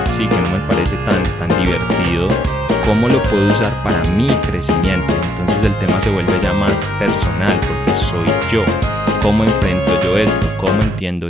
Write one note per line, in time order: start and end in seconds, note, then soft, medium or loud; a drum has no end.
0.05 0.40 A#1 loud
0.05 0.67 A#2 medium
0.05 0.82 G#3 medium
0.05 0.71 D4 medium
0.05 0.45 F4 loud
0.05 kick loud
0.05 closed hi-hat loud
0.05 tambourine medium
0.31 0.40 A#3 medium
0.31 0.40 D4 medium
0.31 0.41 F4 medium
0.31 0.41 G#4 medium
0.31 0.41 A#4 medium
0.31 snare loud
0.31 closed hi-hat medium
0.31 tambourine medium
0.45 0.79 D2 loud
0.45 0.69 F4 medium
0.45 clap loud
0.45 closed hi-hat medium
0.45 tambourine medium
0.70 0.80 A#3 medium
0.70 0.80 D4 medium
0.70 1.47 D4 medium
0.70 0.80 F4 medium
0.70 1.47 F4 medium
0.70 0.81 G#4 medium
0.70 1.51 G#4 medium
0.70 0.81 A#4 medium
0.70 snare loud
0.70 closed hi-hat medium
0.70 tambourine medium
0.86 1.07 C2 loud
0.86 kick loud
0.86 closed hi-hat loud
0.86 tambourine medium
1.10 1.27 A#1 medium
1.10 1.20 A#3 medium
1.10 1.20 D4 medium
1.10 1.20 F4 medium
1.10 1.20 G#4 medium
1.10 1.20 C5 medium
1.10 snare loud
1.10 closed hi-hat medium
1.10 tambourine medium
1.25 1.46 G#1 medium
1.25 kick loud
1.25 clap loud
1.25 closed hi-hat medium
1.25 tambourine loud
1.49 1.63 A1 medium
1.49 1.60 A#3 medium
1.49 1.60 D4 medium
1.49 1.60 F4 medium
1.49 1.60 G#4 medium
1.49 1.60 C5 loud
1.49 snare loud
1.49 closed hi-hat medium
1.49 tambourine medium
1.64 1.99 A#1 loud
1.64 2.26 A#2 medium
1.64 2.41 C#4 medium
1.64 2.41 G4 medium
1.64 1.89 A#4 loud
1.64 kick loud
1.64 closed hi-hat loud
1.64 tambourine medium
1.89 1.99 A#3 medium
1.89 2.00 C#4 medium
1.89 2.00 D#4 medium
1.89 2.00 G4 medium
1.89 2.00 A#4 medium
1.89 2.04 A#4 loud
1.89 snare loud
1.89 closed hi-hat medium
1.89 tambourine medium
2.04 2.38 C2 loud
2.04 2.30 C5 loud
2.04 clap loud
2.04 closed hi-hat medium
2.04 tambourine loud
2.30 2.39 A#3 medium
2.30 2.40 C#4 medium
2.30 2.40 D#4 medium
2.30 2.40 G4 medium
2.30 2.40 C5 medium
2.30 2.45 C#5 medium
2.30 snare loud
2.30 closed hi-hat medium
2.30 tambourine medium
2.44 2.66 C#2 loud
2.44 3.21 D#4 medium
2.44 2.69 G4 medium
2.44 2.70 C5 loud
2.44 kick loud
2.44 closed hi-hat loud
2.44 tambourine medium
2.69 2.82 A#1 loud
2.69 2.79 A#3 medium
2.69 2.79 C#4 medium
2.69 3.20 C#4 medium
2.69 2.79 D#4 medium
2.69 3.20 G4 medium
2.69 2.80 G4 medium
2.69 3.09 A#4 loud
2.69 2.80 C#5 medium
2.69 snare loud
2.69 closed hi-hat medium
2.69 tambourine medium
2.84 3.06 G1 loud
2.84 kick loud
2.84 clap loud
2.84 closed hi-hat medium
2.84 tambourine loud
3.09 3.22 G1 medium
3.09 3.19 A#3 medium
3.09 3.19 C#4 medium
3.09 3.19 D#4 medium
3.09 3.19 G4 medium
3.09 3.20 A#4 medium
3.09 3.24 C#5 loud
3.09 snare loud
3.09 closed hi-hat medium
3.09 tambourine medium
3.24 3.58 G#1 loud
3.24 3.85 G#2 medium
3.24 3.90 D#4 medium
3.24 3.64 G#4 medium
3.24 3.64 C5 loud
3.24 kick loud
3.24 closed hi-hat loud
3.24 tambourine medium
3.49 3.59 G#3 medium
3.49 3.59 C4 medium
3.49 3.59 D#4 medium
3.49 3.59 G#4 medium
3.49 3.59 C5 medium
3.49 snare loud
3.49 closed hi-hat medium
3.49 tambourine medium
3.64 3.98 C2 medium
3.64 3.89 G#4 medium
3.64 clap loud
3.64 closed hi-hat medium
3.64 tambourine medium
3.89 3.99 G#3 medium
3.89 3.99 C4 medium
3.89 4.66 C4 medium
3.89 3.99 D#4 medium
3.89 4.66 D#4 medium
3.89 3.99 G#4 medium
3.89 4.65 G#4 loud
3.89 3.99 D#5 medium
3.89 snare loud
3.89 closed hi-hat medium
3.89 tambourine medium
4.04 4.38 D#2 loud
4.04 kick loud
4.04 closed hi-hat loud
4.04 tambourine medium
4.29 4.39 G#3 medium
4.29 4.39 C4 medium
4.29 4.39 D#4 medium
4.29 4.39 G#4 medium
4.29 4.39 D#5 medium
4.29 snare loud
4.29 clap medium
4.29 closed hi-hat medium
4.29 tambourine medium
4.44 4.78 C#2 medium
4.44 kick loud
4.44 clap loud
4.44 closed hi-hat medium
4.44 tambourine loud
4.68 4.78 G#3 loud
4.68 4.78 C4 medium
4.68 4.79 D#4 medium
4.68 4.79 G#4 medium
4.68 4.79 D#5 loud
4.68 snare loud
4.68 closed hi-hat medium
4.68 tambourine medium
4.83 5.17 C#2 loud
4.83 5.45 C#3 medium
4.83 5.60 C#4 medium
4.83 5.60 F4 medium
4.83 5.08 A#4 loud
4.83 kick loud
4.83 closed hi-hat loud
4.83 tambourine medium
5.08 5.18 G#3 medium
5.08 5.18 C#4 medium
5.08 5.18 F4 medium
5.08 5.18 G#4 medium
5.08 5.18 C#5 medium
5.08 snare loud
5.08 closed hi-hat medium
5.08 tambourine medium
5.23 5.57 A#1 medium
5.23 clap loud
5.23 closed hi-hat medium
5.23 tambourine loud
5.48 5.58 G#3 medium
5.48 5.58 C#4 medium
5.48 5.58 F4 medium
5.48 5.58 G#4 medium
5.48 5.62 C#5 medium
5.48 5.58 C#5 medium
5.48 snare loud
5.48 closed hi-hat medium
5.48 tambourine medium
5.63 5.97 G#1 loud
5.63 5.88 F4 medium
5.63 6.39 G#4 medium
5.63 5.88 C5 medium
5.63 kick loud
5.63 closed hi-hat loud
5.63 tambourine medium
5.87 5.97 G#3 medium
5.87 5.98 C#4 medium
5.87 6.39 C#4 medium
5.87 5.98 F4 medium
5.87 6.39 F4 medium
5.87 5.98 G#4 medium
5.87 6.27 A#4 medium
5.87 5.98 D#5 medium
5.87 snare loud
5.87 closed hi-hat medium
5.87 tambourine medium
6.03 6.37 G#1 loud
6.03 kick medium
6.03 clap loud
6.03 closed hi-hat medium
6.03 tambourine loud
6.27 6.37 G#3 medium
6.27 6.37 C#4 medium
6.27 6.37 F4 medium
6.27 6.37 G#4 medium
6.27 6.42 A#4 medium
6.27 6.38 A#4 medium
6.27 snare loud
6.27 closed hi-hat medium
6.27 tambourine medium
6.42 6.76 D#2 loud
6.42 7.04 D#3 medium
6.42 6.82 D#4 medium
6.42 6.82 G4 medium
6.42 6.80 C5 loud
6.42 kick loud
6.42 closed hi-hat loud
6.42 tambourine medium
6.67 6.77 G3 medium
6.67 6.77 A#3 medium
6.67 6.77 D#4 medium
6.67 6.77 G4 medium
6.67 6.77 A#4 medium
6.67 snare loud
6.67 closed hi-hat medium
6.67 tambourine medium
6.82 7.16 G1 medium
6.82 7.20 D#4 medium
6.82 7.20 G4 medium
6.82 7.22 A#4 loud
6.82 clap loud
6.82 closed hi-hat loud
6.82 tambourine medium
7.07 7.17 G3 medium
7.07 7.17 A#3 medium
7.07 7.17 D#4 medium
7.07 7.17 G4 medium
7.07 7.17 A#4 medium
7.07 snare loud
7.07 closed hi-hat medium
7.07 tambourine medium
7.22 7.56 G#1 medium
7.22 7.83 G#2 medium
7.22 7.61 C#4 medium
7.22 7.61 D#4 medium
7.22 7.61 G#4 loud
7.22 kick loud
7.22 closed hi-hat loud
7.22 tambourine medium
7.47 7.57 A#3 medium
7.47 7.57 C#4 medium
7.47 7.57 D#4 medium
7.47 7.57 F#4 medium
7.47 7.57 G#4 medium
7.47 snare loud
7.47 closed hi-hat medium
7.47 tambourine medium
7.62 7.84 C2 medium
7.62 7.99 C#4 medium
7.62 7.99 D#4 medium
7.62 7.92 G#4 medium
7.62 kick medium
7.62 clap loud
7.62 closed hi-hat medium
7.62 tambourine loud
7.87 8.00 G1 loud
7.87 7.97 A#3 medium
7.87 7.97 C#4 medium
7.87 7.97 D#4 medium
7.87 7.97 F#4 medium
7.87 7.97 G#4 medium
7.87 snare loud
7.87 closed hi-hat medium
7.87 tambourine medium
8.02 8.36 G#1 loud
8.02 8.63 G#2 medium
8.02 8.26 C#4 medium
8.02 8.27 F4 medium
8.02 8.25 G#4 loud
8.02 kick loud
8.02 closed hi-hat loud
8.02 tambourine medium
8.27 8.37 G#3 medium
8.27 8.37 C#4 medium
8.27 8.78 C#4 medium
8.27 8.37 F4 medium
8.27 8.78 F4 medium
8.27 8.37 G#4 medium
8.27 8.67 A#4 loud
8.27 8.37 C#5 medium
8.27 snare loud
8.27 closed hi-hat medium
8.27 tambourine medium
8.42 8.76 F1 loud
8.42 clap loud
8.42 closed hi-hat medium
8.42 tambourine medium
8.66 8.76 G#3 medium
8.66 8.77 C#4 medium
8.66 8.77 F4 medium
8.66 8.77 G#4 medium
8.66 8.81 C5 loud
8.66 8.77 C5 medium
8.66 snare loud
8.66 closed hi-hat medium
8.66 tambourine medium
8.82 9.16 G#1 loud
8.82 9.43 G#2 medium
8.82 9.21 G#4 medium
8.82 9.21 C5 medium
8.82 9.22 D#5 loud
8.82 kick loud
8.82 closed hi-hat loud
8.82 tambourine medium
9.07 9.16 G#3 medium
9.07 9.17 C4 medium
9.07 9.17 D#4 medium
9.07 9.17 G#4 medium
9.07 9.17 C5 medium
9.07 snare loud
9.07 closed hi-hat medium
9.07 tambourine medium
9.22 9.43 C#2 loud
9.22 9.59 D#4 medium
9.22 9.59 G#4 medium
9.22 9.62 C5 loud
9.22 kick medium
9.22 clap loud
9.22 closed hi-hat medium
9.22 tambourine loud
9.47 9.59 C2 medium
9.47 9.56 G#3 medium
9.47 9.57 C4 medium
9.47 9.57 D#4 medium
9.47 9.57 G#4 medium
9.47 9.57 C5 medium
9.47 snare loud
9.47 closed hi-hat medium
9.47 tambourine medium
9.62 9.96 C#2 loud
9.62 10.23 C#3 medium
9.62 10.78 F4 medium
9.62 10.78 G#4 medium
9.62 10.78 C#5 loud
9.62 kick loud
9.62 closed hi-hat loud
9.62 tambourine medium
9.87 9.97 G#3 medium
9.87 9.97 C#4 medium
9.87 9.97 F4 medium
9.87 9.97 G#4 medium
9.87 9.97 C#5 medium
9.87 snare loud
9.87 closed hi-hat medium
9.87 tambourine medium
10.02 10.35 A#1 medium
10.02 clap loud
10.02 closed hi-hat medium
10.02 tambourine loud
10.27 10.36 G#3 medium
10.27 10.37 C#4 medium
10.27 10.37 F4 medium
10.27 10.37 G#4 medium
10.27 10.37 C#5 medium
10.27 snare loud
10.27 closed hi-hat medium
10.27 tambourine medium
10.41 10.76 G#1 loud
10.41 kick loud
10.41 snare medium
10.41 tambourine medium
10.67 10.76 G#3 medium
10.67 10.76 C#4 medium
10.67 10.77 F4 medium
10.67 10.77 G#4 medium
10.67 10.77 C5 loud
10.67 clap loud
10.67 high tom medium
10.67 tambourine medium
10.74 high tom medium
10.81 11.01 G#1 medium
10.81 kick loud
10.81 clap loud
10.81 mid tom medium
10.81 tambourine loud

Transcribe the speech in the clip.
sí, que no me parece tan, tan divertido, ¿cómo lo puedo usar para mi crecimiento? Y entonces el tema se vuelve ya más personal porque soy yo. ¿Cómo enfrento yo esto? ¿Cómo entiendo